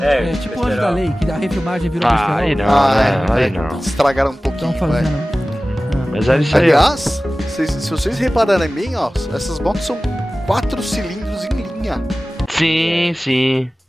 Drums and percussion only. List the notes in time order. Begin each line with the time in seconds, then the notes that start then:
0.33 snare
0.63 kick
0.78 mid tom
1.07 mid tom
1.22 kick
1.51 snare
2.10 kick
2.69 snare
2.98 kick
3.13 mid tom
3.28 kick
3.42 mid tom
3.86 snare
4.45 kick
5.04 snare
5.33 kick
5.48 mid tom
5.77 mid tom
5.92 kick
6.21 snare
6.80 kick
7.39 snare
7.69 kick
7.84 mid tom
7.98 kick
8.28 kick
8.57 snare
9.16 kick
9.31 mid tom
9.75 snare
10.04 kick
10.19 mid tom
10.48 mid tom
10.63 kick
10.92 snare
11.51 kick
12.10 snare
12.39 kick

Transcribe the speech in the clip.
É, É, tipo o besterol. Anjo da Lei, que a refilmagem virou Ah, besterol. aí não, Ah, né? é, Aí é, não. Estragaram um pouquinho. Estão fazendo. Uhum. Ah, Mas era isso aí. Aliás, vocês- se vocês repararem bem, ó, essas motos são quatro cilindros em linha. Sim, sim.